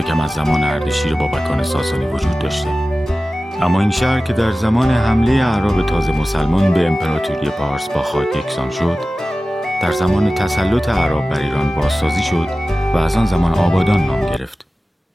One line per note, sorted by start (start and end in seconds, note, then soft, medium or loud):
0.00 0.44 G1 medium
0.00 0.25 G2 soft
0.00 0.25 D3 soft
0.00 0.25 B3 medium
0.00 0.24 D4 medium
0.00 0.26 A5 medium
0.25 0.44 D3 soft
0.25 0.44 B3 soft
0.25 0.45 D4 soft
0.25 0.34 G5 medium
0.34 0.49 G5 medium
0.34 0.38 A5 medium
0.45 1.32 D2 medium
0.45 0.88 A2 medium
0.45 0.89 D3 medium
0.45 0.89 B3 medium
0.45 0.89 F#4 medium
0.45 0.72 F#5 loud
0.71 0.79 D5 medium
0.80 0.86 C5 medium
0.86 1.33 A2 medium
0.86 1.10 B4 medium
0.90 1.33 D3 medium
0.90 1.33 B3 medium
0.90 1.34 F#4 medium
1.13 1.35 F#5 medium
1.33 2.19 E2 medium
1.33 1.76 G2 medium
1.33 1.77 E3 medium
1.33 1.77 B3 medium
1.33 1.78 G4 medium
1.33 1.60 E5 loud
1.59 1.68 D5 medium
1.69 1.79 C5 medium
1.77 2.21 G2 medium
1.77 2.22 E3 medium
1.77 2.22 B3 soft
1.77 2.22 G4 medium
1.77 2.03 B4 medium
2.01 2.14 D5 medium
2.12 2.21 E5 medium
2.21 3.07 D2 medium
2.21 2.62 A2 medium
2.21 2.64 E3 medium
2.21 2.64 D4 medium
2.21 2.65 F#4 medium
2.21 2.47 D5 medium
2.45 2.66 E5 medium
2.64 3.06 A2 soft
2.64 3.06 E3 medium
2.64 3.07 D4 soft
2.64 3.08 F#4 soft
2.64 2.88 A5 medium
2.90 3.08 D5 medium
3.06 3.94 E2 medium
3.06 3.50 G2 medium
3.06 3.51 G3 medium
3.06 3.52 B3 medium
3.06 3.52 E4 medium
3.06 3.35 E5 medium
3.33 3.44 F#5 medium
3.43 3.57 G5 medium
3.51 3.95 G2 soft
3.51 3.96 G3 medium
3.51 3.96 B3 medium
3.51 3.96 E4 medium
3.55 3.77 A5 loud
3.79 3.87 G5 medium
3.89 3.97 G5 medium
3.96 4.82 E2 medium
3.96 4.38 C3 medium
3.96 4.39 E3 medium
3.96 4.39 A3 medium
3.96 4.39 E4 medium
3.96 4.22 F#5 medium
4.20 4.28 E5 medium
4.28 4.41 D5 medium
4.39 4.81 C3 soft
4.39 4.82 E3 medium
4.39 4.83 A3 medium
4.39 4.82 E4 medium
4.39 4.62 C5 medium
4.63 4.69 C5 medium
4.78 4.85 E5 medium
4.82 5.26 D2 medium
4.82 5.25 A2 medium
4.82 5.26 D3 medium
4.82 5.26 C4 medium
4.82 5.27 G4 medium
4.82 5.09 D5 medium
5.07 5.16 F#5 medium
5.17 5.26 G5 medium
5.26 5.70 D2 medium
5.26 5.68 A2 medium
5.26 5.68 D3 medium
5.26 5.69 C4 medium
5.26 5.70 F#4 medium
5.26 5.52 A5 medium
5.51 5.71 G5 medium
5.69 6.57 G1 medium
5.69 6.13 G2 medium
5.69 6.15 D3 medium
5.69 6.14 B3 medium
5.69 6.14 G4 medium
5.69 6.34 G5 medium
6.14 6.38 G2 soft
6.14 6.38 D3 soft
6.14 6.38 B3 soft
6.14 6.37 G4 medium
6.38 6.57 D3 soft
6.38 6.58 B3 soft
6.38 6.58 G4 medium
6.58 6.99 G2 medium
6.58 7.00 D3 medium
6.58 7.01 B3 medium
6.58 7.02 G4 medium
6.58 6.70 D5 loud
6.71 6.81 E5 medium
6.84 7.06 F#5 medium
7.00 7.44 G2 soft
7.00 7.44 D3 medium
7.00 7.45 B3 medium
7.00 7.45 G4 medium
7.00 7.17 G5 medium
7.16 7.29 E5 medium
7.27 7.46 D5 medium
7.45 7.88 A2 medium
7.45 7.89 D3 medium
7.45 7.90 A3 medium
7.45 7.89 F#4 medium
7.45 7.61 D5 medium
7.59 7.72 E5 medium
7.70 7.88 F#5 medium
7.89 8.13 A2 medium
7.89 8.13 D3 medium
7.89 8.12 A3 medium
7.89 8.12 F#4 medium
7.89 8.11 D5 medium
8.13 8.32 D3 soft
8.13 8.32 A3 soft
8.13 8.33 F#4 soft
8.13 8.33 A4 medium
8.32 8.74 C3 medium
8.32 8.75 E3 medium
8.32 8.76 A3 medium
8.32 8.77 E4 medium
8.32 8.43 C5 loud
8.44 8.56 D5 medium
8.55 8.74 E5 medium
8.75 8.99 C3 medium
8.75 9.00 E3 medium
8.75 8.99 A3 medium
8.75 8.98 E4 medium
8.75 8.86 E5 medium
8.86 8.99 D5 medium
8.98 9.18 E3 soft
8.98 9.19 A3 soft
8.98 9.20 E4 soft
8.98 9.20 C5 medium
9.18 9.61 A2 medium
9.18 9.62 D3 medium
9.18 9.62 A3 medium
9.18 9.64 G4 medium
9.18 9.33 E5 medium
9.31 9.43 D5 medium
9.44 9.66 D5 medium
9.62 9.87 A2 soft
9.62 9.87 D3 medium
9.62 9.86 A3 medium
9.62 9.85 F#4 medium
9.62 9.89 F#5 medium
9.86 10.06 D3 soft
9.86 10.06 A3 soft
9.86 10.07 F#4 soft
9.86 10.07 C5 medium
10.06 10.93 D2 medium
10.06 10.48 A2 medium
10.06 10.48 D3 medium
10.06 10.49 A3 medium
10.06 10.50 F#4 medium
10.06 10.18 D5 medium
10.19 10.31 E5 medium
10.30 10.48 F#5 medium
10.48 10.93 A2 medium
10.48 10.94 D3 medium
10.48 10.94 A3 soft
10.48 10.94 F#4 medium
10.48 10.62 F#5 loud
10.61 10.73 E5 medium
10.75 10.93 D5 medium
10.93 11.80 C2 medium
10.93 11.36 G2 medium
10.93 11.37 E3 medium
10.93 11.37 C4 medium
10.93 11.38 G4 medium
10.93 11.08 F#5 loud
11.06 11.15 E5 medium
11.15 11.35 E5 medium
11.36 11.61 G2 medium
11.36 11.61 E3 medium
11.36 11.60 C4 medium
11.36 11.59 G4 medium
11.36 11.81 G5 medium
11.60 11.82 E3 soft
11.60 11.81 C4 soft
11.60 11.81 G4 soft
11.80 12.67 D2 medium
11.80 12.23 A2 medium
11.80 12.25 D3 medium
11.80 12.24 C4 medium
11.80 12.26 F#4 medium
11.80 11.92 D5 loud
11.90 12.04 E5 medium
12.02 12.37 F#5 medium
12.25 12.48 A2 soft
12.25 12.49 D3 medium
12.25 12.48 C4 medium
12.25 12.47 F#4 medium
12.35 12.48 G5 medium
12.47 12.67 D3 soft
12.47 12.69 C4 soft
12.47 12.68 F#4 soft
12.47 12.56 E5 medium
12.56 12.69 F#5 medium
12.67 13.54 G1 medium
12.67 13.11 G2 medium
12.67 13.13 D3 medium
12.67 13.12 B3 medium
12.67 13.12 G4 medium
12.67 13.35 G5 medium
13.12 13.36 G2 medium
13.12 13.36 D3 medium
13.12 13.34 B3 medium
13.12 13.33 G4 medium
13.35 13.54 D3 soft
13.35 13.54 B3 soft
13.35 13.55 G4 medium
13.54 14.37 G1 medium
13.54 13.96 G2 medium
13.54 13.97 D3 medium
13.54 13.97 B3 medium
13.54 13.99 G4 medium
13.54 13.66 D5 medium
13.69 13.80 E5 medium
13.78 14.00 F#5 medium
13.97 14.21 G2 soft
13.97 14.22 D3 medium
13.97 14.21 B3 soft
13.97 14.20 G4 medium
13.97 14.09 G5 loud
14.10 14.23 E5 medium
14.21 14.37 D3 soft
14.21 14.37 B3 soft
14.21 14.37 G4 soft
14.21 14.37 D5 medium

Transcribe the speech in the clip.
کم از زمان اردشیر بابکان ساسانی وجود داشته. اما این شهر که در زمان حمله اعراب تازه مسلمان به امپراتوری پارس با خاک یکسان شد در زمان تسلط اعراب بر ایران بازسازی شد و از آن زمان آبادان نام گرفت.